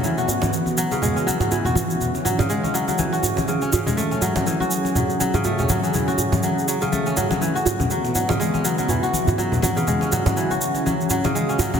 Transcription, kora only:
X:1
M:4/4
L:1/16
Q:"Swing 16ths" 1/4=122
K:Emix
V:1 name="Kora" clef=bass
E, F z4 F, C, G, C F, F, E, F z2 | z2 F, C, G, C F, F, E, F z2 C, C C, G, | A, C F, F, E, F z2 F, z F, C, A, C F, F, | E, F z2 F, z F, C, A, C F, F, E, F z2 |
F, z F, C, G, C F, F, E, F z2 F, z F, C, | G, C F, F, E, F z2 F, z F, C, G, C F, F, |]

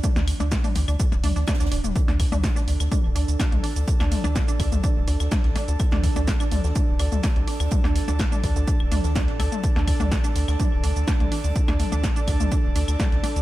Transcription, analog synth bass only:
X:1
M:4/4
L:1/16
Q:1/4=125
K:Cdor
V:1 name="Analog synth bass" clef=bass
z D,, z D,, z2 D,, D,, z D,,, D,, D,, z D,, D,,, D,,, | z D,, z D,, z2 D,, D,, z D,,, D,, D,, z C,, z D,, | z D,, z D,, z2 D,, D,, z D,,, D,, D,, z C,, z D,, | z D,, z D,, z2 D,, D,, z D,,, D,, D,, z C,, z D,, |
z D,, z D,, z2 D,, D,, z D,,, D,, D,,2 A,,, D,, z | z D,, z D,, z2 D,, D,, z D,,, D,, D,, z C,, z D,, | z D,, z D,, z2 D,, D,, z D,,, D,, D,, z C,, z D,, |]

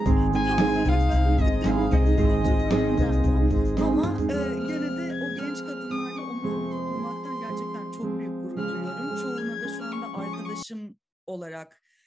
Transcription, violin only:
X:1
M:4/4
L:1/16
Q:"Swing 16ths" 1/4=113
K:Fphr
V:1 name="Violin"
z2 a4 f4 e2 f2 e2- | e12 z4 | f'2 f'4 a'2 f'2 f'2 e'2 d'2- | d'2 c'4 c'6 z4 |
f'2 f'4 a'3 f' d'2 d' e' d'2 |]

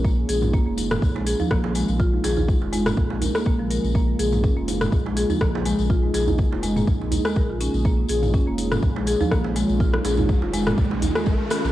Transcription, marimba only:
X:1
M:4/4
L:1/16
Q:"Swing 16ths" 1/4=123
K:Db
V:1 name="Marimba"
B, z A z B, B, z3 A, A F, B, z A, z | F z A z2 F A, B, z2 B B, B, F, B z | B, z A z D B, z3 A, A F, B, z A, z | F z A z2 F A, B, z3 A, B F D z |
B, z A z D B, z3 A, A F, B, z A, z | F z A z2 F A, B, z3 A, B F D z |]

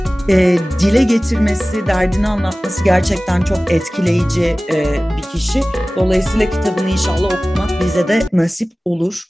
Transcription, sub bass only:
X:1
M:4/4
L:1/16
Q:1/4=116
K:Dlyd
V:1 name="Sub bass" clef=bass
D,,,2 D,, z2 D,,3 z D,,3 D,, z2 E,,,- | E,,,2 E,, z2 E,,3 z E,,3 E,, z2 A,,- | A,,2 A,,, z2 A,,,3 z A,,,3 A,,, z2 D,,,- | D,,,2 D,, z2 D,,3 z D,,3 D,, z2 D,,, |]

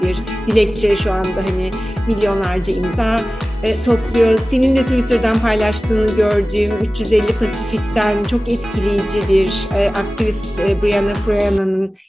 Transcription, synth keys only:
X:1
M:4/4
L:1/16
Q:"Swing 16ths" 1/4=124
K:F#m
V:1 name="Synth keys"
[A,EG] z [A,EG] z4 [A,EG] [A,EG] z [A,EG]4 [A,EG] z | [A,EG]2 [A,EG] z4 [A,EG]3 [A,EG]4 z2 | [B,EF] z [B,EF] z4 [B,EF] [B,EF] z [B,EF]4 [B,EF] z | [B,EF]2 [B,EF] z4 [B,EF]3 z [B,EF]2 [B,EF] [A,EG]2 |
[A,EG] z [A,EG] z4 [A,EG] [A,EG] z [A,EG]4 [A,EG] z | [A,EG]2 [A,EG] z4 [A,EG]3 [A,EG]4 z2 |]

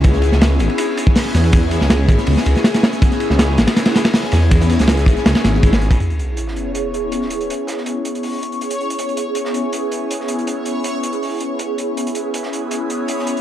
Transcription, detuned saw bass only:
X:1
M:4/4
L:1/16
Q:1/4=161
K:C#m
V:1 name="Detuned saw bass" clef=bass
C,,3 C,,3 G,,, z6 z E,,2- | E,,3 C,,3 G,,, z C,, z C,, z4 z | z3 C,,3 G,,, z6 z E,,2- | E,,3 C,,3 G,,, z C,, z G,,,2 G,,,4 |
z16 | z16 | z16 | z16 |
z16 |]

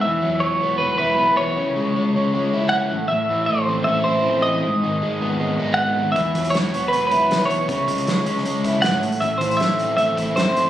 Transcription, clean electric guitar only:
X:1
M:4/4
L:1/8
Q:1/4=157
K:E
V:1 name="Clean electric guitar"
e2 c2 B B2 c- | c4- c z f2 | e2 =c2 e c2 d- | d4- d z f2 |
e2 c2 B B2 c- | c4- c z f2 | e =c e2 e2 c2 |]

